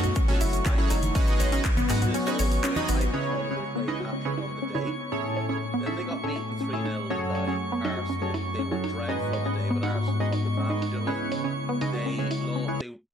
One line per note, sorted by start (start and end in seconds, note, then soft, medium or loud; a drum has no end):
0.00 0.10 F#2 loud
0.00 3.09 F#3 medium
0.00 1.11 A3 medium
0.00 1.13 F#4 medium
0.00 0.09 F#4 medium
0.00 3.12 C#6 medium
0.00 closed hi-hat medium
0.00 low conga medium
0.00 shaker soft
0.15 0.21 C#4 medium
0.15 kick loud
0.15 closed hi-hat medium
0.15 shaker soft
0.28 0.37 F#3 medium
0.28 0.33 C#4 medium
0.28 0.37 C#4 medium
0.28 0.37 F#4 medium
0.28 0.37 G#4 medium
0.28 0.37 A4 medium
0.28 0.37 C#5 medium
0.28 open hi-hat medium
0.28 low conga medium
0.41 0.60 F#1 medium
0.41 0.49 E4 medium
0.41 open hi-hat loud
0.41 shaker medium
0.53 closed hi-hat medium
0.53 shaker soft
0.65 0.71 C#4 medium
0.65 kick loud
0.65 clap loud
0.65 closed hi-hat medium
0.65 high conga medium
0.65 shaker soft
0.78 0.91 F#3 medium
0.78 0.91 C#4 medium
0.78 0.86 E4 medium
0.78 0.91 F#4 medium
0.78 0.91 G#4 medium
0.78 0.91 A4 medium
0.78 0.91 C#5 medium
0.90 1.09 F#1 medium
0.90 1.02 D#4 medium
0.90 open hi-hat medium
0.90 shaker medium
1.03 closed hi-hat medium
1.03 high conga medium
1.03 shaker soft
1.15 1.49 G#3 loud
1.15 3.11 B3 medium
1.15 1.20 C#4 medium
1.15 1.49 D#4 medium
1.15 1.49 F#4 medium
1.15 3.11 F#4 medium
1.15 1.49 G#4 loud
1.15 1.49 B4 medium
1.15 1.49 D#5 loud
1.15 kick loud
1.15 closed hi-hat medium
1.15 shaker medium
1.27 closed hi-hat soft
1.27 shaker soft
1.40 1.59 G#1 loud
1.40 1.48 C#5 medium
1.40 open hi-hat loud
1.40 high conga medium
1.40 high woodblock medium
1.40 shaker medium
1.52 1.61 G#3 medium
1.52 1.57 C#4 medium
1.52 1.61 D#4 medium
1.52 1.61 F#4 medium
1.52 1.61 G#4 medium
1.52 1.61 B4 medium
1.52 1.61 D#5 medium
1.52 closed hi-hat medium
1.52 shaker soft
1.64 kick loud
1.64 clap loud
1.64 closed hi-hat medium
1.64 shaker soft
1.76 1.87 G#1 medium
1.76 1.89 B3 loud
1.76 closed hi-hat soft
1.76 high conga medium
1.76 low conga medium
1.76 shaker soft
1.89 2.09 G#2 loud
1.89 1.98 G#3 medium
1.89 2.01 D#4 medium
1.89 1.98 D#4 medium
1.89 1.98 F#4 medium
1.89 1.98 G#4 medium
1.89 1.98 B4 medium
1.89 1.98 F#5 loud
1.89 clap medium
1.89 open hi-hat loud
1.89 shaker medium
2.02 2.07 F#4 medium
2.02 closed hi-hat medium
2.02 low conga medium
2.02 shaker soft
2.14 2.19 C#4 medium
2.14 closed hi-hat medium
2.14 shaker soft
2.27 2.35 G#3 medium
2.27 2.32 C#4 medium
2.27 2.35 D#4 medium
2.27 2.35 F#4 medium
2.27 2.35 G#4 medium
2.27 2.35 B4 medium
2.27 2.35 D#5 medium
2.27 high woodblock medium
2.27 shaker soft
2.39 2.58 G#1 medium
2.39 2.51 C#5 medium
2.39 open hi-hat loud
2.39 shaker medium
2.51 open hi-hat medium
2.51 shaker soft
2.64 2.72 C#4 medium
2.64 clap loud
2.64 closed hi-hat medium
2.64 shaker medium
2.76 2.90 G#3 medium
2.76 2.90 D#4 medium
2.76 2.85 D#4 loud
2.76 2.90 F#4 medium
2.76 2.90 G#4 medium
2.76 2.90 B4 medium
2.76 2.90 D#5 medium
2.76 high conga medium
2.76 shaker soft
2.89 3.08 G#1 medium
2.89 2.97 B3 medium
2.89 open hi-hat loud
2.89 high woodblock medium
2.89 shaker medium
3.01 closed hi-hat medium
3.01 shaker soft
3.13 3.48 C#3 medium
3.13 5.10 C#3 medium
3.13 5.10 G#3 medium
3.13 7.06 B3 medium
3.13 3.48 C#4 medium
3.13 3.19 C#4 medium
3.13 3.48 E4 medium
3.13 5.10 E4 medium
3.13 3.48 G#4 medium
3.13 3.48 B4 medium
3.13 3.48 C#5 loud
3.13 5.10 D#5 medium
3.13 12.81 C#6 medium
3.38 3.47 C#5 medium
3.38 open hi-hat medium
3.51 3.59 C#3 medium
3.51 3.56 C#4 medium
3.51 3.59 C#4 medium
3.51 3.59 E4 medium
3.51 3.59 G#4 medium
3.51 3.59 B4 medium
3.51 3.59 C#5 medium
3.75 3.87 B3 medium
3.88 3.96 C#3 medium
3.88 3.96 C#4 medium
3.88 4.00 D#4 medium
3.88 3.96 E4 medium
3.88 3.96 G#4 medium
3.88 3.96 B4 medium
3.88 3.96 D#5 loud
3.88 open hi-hat medium
4.00 4.05 F#4 medium
4.13 4.18 C#4 medium
4.25 4.33 C#3 medium
4.25 4.30 C#4 medium
4.25 4.33 C#4 medium
4.25 4.33 E4 medium
4.25 4.33 G#4 medium
4.25 4.33 B4 medium
4.25 4.33 C#5 medium
4.37 4.46 E4 medium
4.37 open hi-hat medium
4.62 4.67 C#4 medium
4.75 4.88 C#3 medium
4.75 4.88 C#4 medium
4.75 4.83 E4 medium
4.75 4.88 E4 medium
4.75 4.88 G#4 medium
4.75 4.88 B4 medium
4.75 4.88 C#5 medium
4.87 4.99 D#4 medium
4.87 open hi-hat medium
5.12 5.46 A2 medium
5.12 7.08 A2 medium
5.12 9.05 A3 medium
5.12 5.46 C#4 medium
5.12 5.17 C#4 medium
5.12 5.46 E4 medium
5.12 5.46 G#4 medium
5.12 5.46 A4 medium
5.12 5.46 C#5 loud
5.12 9.05 C#5 medium
5.12 7.08 G#5 medium
5.37 5.45 C#5 medium
5.37 open hi-hat loud
5.49 5.57 A2 medium
5.49 5.57 C#4 medium
5.49 5.54 C#4 medium
5.49 5.57 E4 medium
5.49 5.57 G#4 medium
5.49 5.57 A4 medium
5.49 5.57 C#5 medium
5.74 5.86 B3 loud
5.86 5.95 A2 medium
5.86 5.95 C#4 medium
5.86 5.98 D#4 medium
5.86 5.95 E4 medium
5.86 5.95 G#4 medium
5.86 5.95 A4 medium
5.86 5.95 E5 loud
5.86 open hi-hat medium
5.99 6.04 F#4 medium
6.11 6.16 C#4 medium
6.23 6.32 A2 medium
6.23 6.32 C#4 medium
6.23 6.28 C#4 medium
6.23 6.32 E4 medium
6.23 6.32 G#4 medium
6.23 6.32 A4 medium
6.23 6.32 C#5 medium
6.36 6.44 E4 medium
6.36 open hi-hat loud
6.61 6.66 C#4 medium
6.73 6.86 A2 medium
6.73 6.86 C#4 medium
6.73 6.81 E4 medium
6.73 6.86 E4 medium
6.73 6.86 G#4 medium
6.73 6.86 A4 medium
6.73 6.86 C#5 medium
6.85 6.97 D#4 medium
6.85 open hi-hat medium
7.10 9.07 F#2 medium
7.10 7.44 F#3 loud
7.10 9.07 F#3 medium
7.10 7.15 C#4 medium
7.10 7.44 C#4 medium
7.10 7.44 F#4 medium
7.10 7.44 G#4 medium
7.10 7.44 A4 medium
7.10 7.44 C#5 loud
7.10 9.07 G#5 medium
7.35 7.43 C#5 medium
7.35 open hi-hat loud
7.47 7.56 F#3 medium
7.47 7.52 C#4 medium
7.47 7.56 C#4 medium
7.47 7.56 F#4 medium
7.47 7.56 G#4 medium
7.47 7.56 A4 medium
7.47 7.56 C#5 medium
7.72 7.84 B3 loud
7.85 7.93 F#3 medium
7.85 7.93 C#4 medium
7.85 7.96 D#4 medium
7.85 7.93 F#4 medium
7.85 7.93 G#4 medium
7.85 7.93 A4 medium
7.85 7.93 D#5 loud
7.85 open hi-hat medium
7.97 8.02 F#4 medium
8.09 8.14 C#4 medium
8.22 8.30 F#3 medium
8.22 8.27 C#4 medium
8.22 8.30 C#4 medium
8.22 8.30 F#4 medium
8.22 8.30 G#4 medium
8.22 8.30 A4 medium
8.22 8.30 C#5 medium
8.34 8.43 E4 medium
8.34 open hi-hat loud
8.59 8.64 C#4 medium
8.71 8.85 F#3 medium
8.71 8.85 C#4 medium
8.71 8.80 E4 medium
8.71 8.85 F#4 medium
8.71 8.85 G#4 medium
8.71 8.85 A4 medium
8.71 8.85 C#5 medium
8.84 8.95 D#4 medium
8.84 open hi-hat medium
9.08 11.05 G#2 medium
9.08 12.81 G#3 medium
9.08 9.43 G#3 medium
9.08 12.81 B3 medium
9.08 9.14 C#4 medium
9.08 9.43 D#4 medium
9.08 11.05 F#4 medium
9.08 9.43 F#4 medium
9.08 9.43 G#4 medium
9.08 9.43 B4 medium
9.08 12.81 D#5 medium
9.08 9.43 D#5 loud
9.33 9.42 C#5 medium
9.33 open hi-hat loud
9.46 9.54 G#3 medium
9.46 9.51 C#4 medium
9.46 9.54 D#4 medium
9.46 9.54 F#4 medium
9.46 9.54 G#4 medium
9.46 9.54 B4 medium
9.46 9.54 D#5 medium
9.70 9.82 B3 medium
9.83 9.91 G#3 medium
9.83 9.91 D#4 medium
9.83 9.95 D#4 medium
9.83 9.91 F#4 medium
9.83 9.91 G#4 medium
9.83 9.91 B4 medium
9.83 9.91 F#5 loud
9.83 open hi-hat medium
9.95 10.00 F#4 medium
10.08 10.13 C#4 medium
10.20 10.28 G#3 medium
10.20 10.25 C#4 medium
10.20 10.28 D#4 medium
10.20 10.28 F#4 medium
10.20 10.28 G#4 medium
10.20 10.28 B4 medium
10.20 10.28 D#5 medium
10.32 10.41 D#4 medium
10.32 open hi-hat medium
10.57 10.62 C#4 medium
10.70 10.83 G#3 medium
10.70 10.78 D#4 medium
10.70 10.83 D#4 medium
10.70 10.83 F#4 medium
10.70 10.83 G#4 medium
10.70 10.83 B4 medium
10.70 10.83 D#5 medium
10.82 10.94 D#4 medium
10.82 open hi-hat medium
11.07 12.81 C#3 medium
11.07 11.41 C#3 medium
11.07 11.12 C#4 medium
11.07 11.41 C#4 medium
11.07 12.81 E4 medium
11.07 11.41 E4 medium
11.07 11.41 G#4 medium
11.07 11.41 B4 medium
11.07 11.41 C#5 loud
11.32 11.40 C#5 medium
11.32 open hi-hat medium
11.44 11.52 C#3 medium
11.44 11.49 C#4 medium
11.44 11.52 C#4 medium
11.44 11.52 E4 medium
11.44 11.52 G#4 medium
11.44 11.52 B4 medium
11.44 11.52 C#5 medium
11.69 11.81 B3 loud
11.81 11.90 C#3 medium
11.81 11.90 C#4 medium
11.81 11.93 D#4 medium
11.81 11.90 E4 medium
11.81 11.90 G#4 medium
11.81 11.90 B4 medium
11.81 11.90 D#5 loud
11.81 open hi-hat medium
11.94 11.99 F#4 medium
12.06 12.11 C#4 medium
12.18 12.27 C#3 medium
12.18 12.23 C#4 medium
12.18 12.27 C#4 medium
12.18 12.27 E4 medium
12.18 12.27 G#4 medium
12.18 12.27 B4 medium
12.18 12.27 C#5 medium
12.31 12.39 E4 medium
12.31 open hi-hat loud
12.56 12.61 C#4 medium
12.68 12.81 C#3 medium
12.68 12.81 C#4 medium
12.68 12.76 E4 medium
12.68 12.81 E4 medium
12.68 12.81 G#4 medium
12.68 12.81 B4 medium
12.68 12.81 C#5 medium